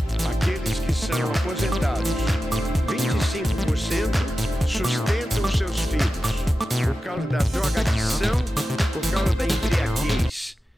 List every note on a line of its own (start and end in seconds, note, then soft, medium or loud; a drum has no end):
0.00 0.29 A1 loud
0.00 6.90 A3 medium
0.00 6.94 D4 medium
0.00 6.90 E4 medium
0.00 6.94 G4 medium
0.00 6.90 C5 medium
0.00 6.94 C5 medium
0.00 6.94 E5 medium
0.09 0.18 A1 medium
0.09 closed hi-hat soft
0.09 shaker soft
0.19 0.27 E3 medium
0.19 open hi-hat loud
0.19 shaker medium
0.32 0.41 A1 medium
0.32 closed hi-hat soft
0.32 shaker soft
0.42 0.50 G2 loud
0.42 kick loud
0.42 clap loud
0.42 closed hi-hat medium
0.42 shaker soft
0.56 0.99 E1 medium
0.56 closed hi-hat soft
0.56 shaker soft
0.66 0.73 A2 loud
0.66 open hi-hat medium
0.66 shaker medium
0.80 shaker soft
0.89 0.93 D3 medium
0.89 kick loud
0.89 closed hi-hat medium
0.89 shaker medium
1.02 1.11 G1 medium
1.02 1.06 A3 loud
1.02 closed hi-hat soft
1.02 shaker soft
1.12 1.27 B2 loud
1.12 open hi-hat loud
1.12 high woodblock medium
1.12 shaker medium
1.26 1.34 A2 medium
1.26 closed hi-hat soft
1.26 shaker soft
1.35 kick loud
1.35 clap loud
1.35 closed hi-hat medium
1.35 shaker soft
1.49 closed hi-hat soft
1.49 shaker soft
1.59 1.92 G1 medium
1.59 1.66 A2 loud
1.59 open hi-hat medium
1.59 shaker medium
1.72 1.78 G3 medium
1.72 high woodblock medium
1.72 shaker soft
1.82 1.87 A2 medium
1.82 kick loud
1.82 closed hi-hat medium
1.82 shaker soft
1.95 2.14 A1 medium
1.95 2.04 A1 medium
1.95 closed hi-hat soft
1.95 shaker soft
2.05 2.13 E3 medium
2.05 open hi-hat loud
2.05 shaker medium
2.19 2.27 A1 medium
2.19 closed hi-hat soft
2.19 shaker soft
2.28 2.36 G2 loud
2.28 kick loud
2.28 clap loud
2.28 closed hi-hat medium
2.28 shaker soft
2.42 2.85 E1 medium
2.42 closed hi-hat soft
2.42 shaker soft
2.51 2.59 A2 loud
2.51 open hi-hat medium
2.51 high woodblock medium
2.51 shaker medium
2.65 closed hi-hat soft
2.65 shaker soft
2.75 2.80 D3 medium
2.75 kick loud
2.75 closed hi-hat medium
2.75 shaker soft
2.88 2.92 A3 loud
2.88 closed hi-hat medium
2.88 high woodblock medium
2.88 shaker soft
2.98 3.13 B2 loud
2.98 open hi-hat loud
2.98 shaker medium
3.12 3.20 A2 loud
3.12 kick medium
3.12 closed hi-hat soft
3.12 shaker soft
3.21 kick loud
3.21 clap loud
3.21 closed hi-hat medium
3.21 shaker soft
3.35 closed hi-hat medium
3.35 shaker soft
3.45 3.65 A1 loud
3.45 3.52 A2 loud
3.45 kick medium
3.45 open hi-hat medium
3.45 shaker medium
3.58 3.64 G3 loud
3.58 shaker soft
3.68 4.01 A1 loud
3.68 3.73 A2 medium
3.68 kick loud
3.68 closed hi-hat medium
3.68 shaker soft
3.81 3.90 A1 medium
3.81 closed hi-hat medium
3.81 shaker soft
3.90 3.99 E3 medium
3.90 open hi-hat loud
3.90 shaker medium
4.05 4.13 A1 medium
4.05 closed hi-hat soft
4.05 shaker soft
4.14 4.22 G2 loud
4.14 kick loud
4.14 clap loud
4.14 closed hi-hat medium
4.14 shaker soft
4.28 4.71 E1 medium
4.28 closed hi-hat medium
4.28 shaker soft
4.38 4.45 A2 loud
4.38 open hi-hat medium
4.38 shaker medium
4.52 shaker soft
4.61 4.66 D3 medium
4.61 kick loud
4.61 closed hi-hat medium
4.61 shaker soft
4.74 4.83 G1 loud
4.74 4.78 A3 loud
4.74 closed hi-hat medium
4.74 shaker soft
4.84 4.99 B2 loud
4.84 open hi-hat loud
4.84 high woodblock medium
4.84 shaker medium
4.98 5.06 A2 medium
4.98 closed hi-hat soft
4.98 shaker soft
5.07 kick loud
5.07 clap loud
5.07 closed hi-hat medium
5.07 shaker soft
5.21 closed hi-hat medium
5.21 shaker soft
5.31 5.64 G1 medium
5.31 5.38 A2 loud
5.31 open hi-hat medium
5.31 shaker medium
5.44 5.50 G3 loud
5.44 high woodblock medium
5.44 shaker soft
5.54 5.59 A2 medium
5.54 kick loud
5.54 closed hi-hat medium
5.54 shaker soft
5.67 5.86 A1 medium
5.67 5.76 A1 medium
5.67 closed hi-hat medium
5.67 shaker soft
5.77 5.85 E3 medium
5.77 open hi-hat loud
5.77 shaker medium
5.91 5.99 A1 medium
5.91 closed hi-hat soft
5.91 shaker soft
6.00 6.08 G2 loud
6.00 kick loud
6.00 clap loud
6.00 closed hi-hat medium
6.00 shaker soft
6.14 6.57 E1 medium
6.14 closed hi-hat medium
6.14 shaker soft
6.24 6.31 A2 loud
6.24 clap soft
6.24 open hi-hat medium
6.24 high woodblock medium
6.24 shaker medium
6.37 closed hi-hat soft
6.37 shaker soft
6.47 6.52 D3 medium
6.47 kick loud
6.47 closed hi-hat medium
6.47 shaker soft
6.60 6.64 A3 loud
6.60 closed hi-hat medium
6.60 high woodblock medium
6.60 shaker soft
6.71 6.85 B2 loud
6.71 open hi-hat loud
6.71 shaker medium
6.83 6.92 A2 loud
6.83 kick medium
6.83 closed hi-hat soft
6.83 shaker soft
7.17 high tom medium
7.30 mid tom medium
7.40 7.73 A1 loud
7.40 7.48 A2 loud
7.40 10.30 A3 medium
7.40 10.30 E4 medium
7.40 10.30 C5 medium
7.40 kick loud
7.40 closed hi-hat medium
7.40 crash loud
7.40 shaker soft
7.54 7.59 C4 medium
7.54 closed hi-hat medium
7.54 shaker soft
7.63 7.68 D3 loud
7.63 open hi-hat loud
7.63 shaker medium
7.77 7.85 A1 medium
7.77 7.82 A3 loud
7.77 snare soft
7.77 closed hi-hat soft
7.77 shaker soft
7.86 8.12 A2 loud
7.86 kick loud
7.86 clap loud
7.86 closed hi-hat medium
7.86 shaker soft
8.00 8.43 E1 medium
8.00 closed hi-hat medium
8.00 shaker soft
8.09 8.17 E3 medium
8.09 open hi-hat loud
8.09 shaker medium
8.23 8.29 A2 loud
8.23 snare medium
8.23 shaker soft
8.33 8.41 B2 loud
8.33 kick loud
8.33 closed hi-hat medium
8.33 shaker medium
8.46 8.55 G1 loud
8.46 closed hi-hat medium
8.46 shaker soft
8.57 8.61 D3 loud
8.57 snare soft
8.57 open hi-hat loud
8.57 high woodblock medium
8.57 shaker loud
8.70 8.75 C3 medium
8.70 closed hi-hat soft
8.70 shaker soft
8.80 kick loud
8.80 snare medium
8.80 clap loud
8.80 closed hi-hat medium
8.80 shaker medium
8.93 closed hi-hat medium
8.93 shaker soft
9.03 9.36 G1 medium
9.03 9.10 E3 medium
9.03 open hi-hat loud
9.03 shaker medium
9.16 snare medium
9.16 high woodblock medium
9.16 shaker soft
9.26 9.34 A2 loud
9.26 kick loud
9.26 closed hi-hat medium
9.26 shaker medium
9.39 9.58 A1 medium
9.39 9.45 C4 medium
9.39 closed hi-hat medium
9.39 shaker soft
9.50 9.54 D3 loud
9.50 snare medium
9.50 open hi-hat loud
9.50 shaker medium
9.62 9.71 A1 medium
9.62 9.68 A3 loud
9.62 snare soft
9.62 closed hi-hat soft
9.62 shaker soft
9.73 9.98 A2 loud
9.73 kick loud
9.73 clap loud
9.73 closed hi-hat medium
9.73 shaker medium
9.86 10.29 E1 medium
9.86 closed hi-hat medium
9.86 shaker soft
9.96 10.03 E3 medium
9.96 open hi-hat loud
9.96 shaker medium
10.09 10.15 A2 loud
10.09 snare medium
10.09 shaker soft
10.19 10.27 B2 loud
10.19 kick loud
10.19 closed hi-hat medium
10.19 shaker medium